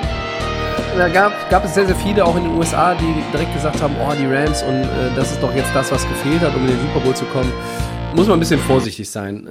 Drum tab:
HH |x-x-x-x-x-x-x-x-|x-x-x-x-x-x-x-x-|x-x-x-x-x-x-x---|
SD |----o-------o---|-o--o-------o---|-o--o-------o-o-|
FT |----------------|----------------|---------------o|
BD |o-------o-o-----|o-------o-o-----|o-------o-o-----|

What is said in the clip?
Da gab, gab es sehr, sehr viele auch in den USA, die direkt gesagt haben, oh, die Rams und äh, das ist doch jetzt das, was gefehlt hat, um in den Super Bowl zu kommen. Muss man ein bisschen vorsichtig sein.